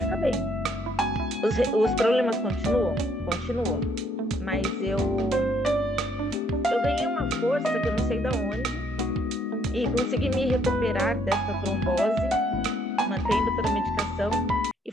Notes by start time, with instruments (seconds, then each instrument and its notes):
Already playing: grand piano E5
0.00 fingered electric bass F#1, tine electric piano G#3 B3 C#4 E4, clean electric guitar B3
0.33 clean electric guitar C#4, closed hi-hat
0.65 cross-stick, closed hi-hat
0.86 clean electric guitar E4
0.99 tine electric piano G#3 B3 C#4 F#4, grand piano G#5, muted clean electric guitar stroke, closed hi-hat
1.16 clean electric guitar E4, kick
1.31 closed hi-hat
1.51 kick
1.64 clean electric guitar C#4, muted fingered electric bass stroke, closed hi-hat
1.84 fingered electric bass G#1, tine electric piano G#3 B3 C#4 F4, grand piano F#5
1.93 tine electric piano F#4
1.98 grand piano E5, cross-stick, closed hi-hat
2.32 clean electric guitar B3, cross-stick, closed hi-hat
2.50 kick, cross-stick
2.64 fingered electric bass E1, tine electric piano G#3 B3 D4 F#4, clean electric guitar B3, grand piano D5, kick, closed hi-hat
2.71 tine electric piano A3
2.97 clean electric guitar C#4, kick, closed hi-hat
3.19 fingered electric bass E1
3.32 cross-stick, closed hi-hat
3.65 tine electric piano A3 B3 D4 G#4, clean electric guitar B3, closed hi-hat
3.74 tine electric piano A4
3.82 kick
3.97 closed hi-hat
4.19 clean electric guitar A3
4.31 muted fingered electric bass stroke, muted clean electric guitar stroke, kick, closed hi-hat
4.51 fingered electric bass B1, tine electric piano A3 B3 D4 A4, clean electric guitar C#4
4.64 muted clean electric guitar stroke, cross-stick, closed hi-hat
4.86 fingered electric bass G#1
4.98 fingered electric bass G1, tine electric piano A3 C4 D4 F4, clean electric guitar B3, kick, cross-stick, closed hi-hat
5.18 clean electric guitar A3, cross-stick
5.32 clean electric guitar C4, grand piano C5, closed hi-hat
5.65 clean electric guitar C#4, grand piano D5, closed hi-hat
5.98 cross-stick, closed hi-hat
6.19 clean electric guitar D4
6.32 tine electric piano A3 C4 D4 G4, muted clean electric guitar stroke, closed hi-hat
6.49 clean electric guitar D4, kick
6.65 grand piano F5, closed hi-hat
6.84 kick
6.98 clean electric guitar C4, muted fingered electric bass stroke, closed hi-hat
7.18 fingered electric bass B1, tine electric piano E3 A3 C4 D4
7.31 cross-stick, closed hi-hat
7.65 clean electric guitar B3, grand piano D#5, cross-stick, closed hi-hat
7.83 kick, cross-stick
7.98 fingered electric bass C#2, tine electric piano G#3 B3 D#4 F#4, clean electric guitar B3, kick, closed hi-hat
8.31 clean electric guitar C#4, kick, closed hi-hat
8.52 fingered electric bass B1, cross-stick
8.65 cross-stick, closed hi-hat
8.98 tine electric piano G#3 B3 D#4 F#4, clean electric guitar B3, closed hi-hat
9.16 kick
9.31 closed hi-hat
9.52 clean electric guitar A3
9.64 muted fingered electric bass stroke, muted clean electric guitar stroke, kick, closed hi-hat
9.84 fingered electric bass B1, tine electric piano G#3 B3 D#4 G#4, clean electric guitar C#4, cross-stick
9.97 muted clean electric guitar stroke, cross-stick, closed hi-hat
10.17 fingered electric bass F#2, kick
10.32 fingered electric bass F1, clean electric guitar B3, cross-stick, closed hi-hat
10.50 clean electric guitar B3, kick, cross-stick
10.64 fingered electric bass F#1, tine electric piano G#3 B3 C#4 E4, clean electric guitar B3, grand piano B4, kick, closed hi-hat
10.99 clean electric guitar C#4, grand piano C#5, closed hi-hat
11.32 grand piano G#5, cross-stick, closed hi-hat
11.54 clean electric guitar E4
11.65 tine electric piano G#3 A3 C#4 F#4, muted clean electric guitar stroke, closed hi-hat
11.72 tine electric piano B3
11.82 clean electric guitar E4, kick
11.97 grand piano E5, closed hi-hat
12.17 kick
12.31 clean electric guitar C#4, grand piano F#5, muted fingered electric bass stroke, closed hi-hat
12.51 fingered electric bass G#1, tine electric piano G#3 A#3 C#4 E4
12.58 tine electric piano B3
12.64 cross-stick, closed hi-hat
12.98 clean electric guitar B3, grand piano G#5, cross-stick, closed hi-hat
13.17 kick, cross-stick
13.25 grand piano A#5
13.31 fingered electric bass E1, tine electric piano A3 B3 D4 F#4, clean electric guitar B3, grand piano B5, kick, closed hi-hat
13.64 clean electric guitar C#4, grand piano A5, kick, closed hi-hat
13.86 fingered electric bass E1
13.99 cross-stick, closed hi-hat
14.31 tine electric piano G#3 B3 D4 G#4, clean electric guitar B3, grand piano A5, closed hi-hat
14.38 tine electric piano A3
14.49 grand piano B5, kick
14.64 closed hi-hat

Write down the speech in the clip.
ficar bem. Os, os problemas continuam, continuam, mas eu eu ganhei uma força que eu não sei de onde e consegui me recuperar dessa trombose mantendo para medicação, e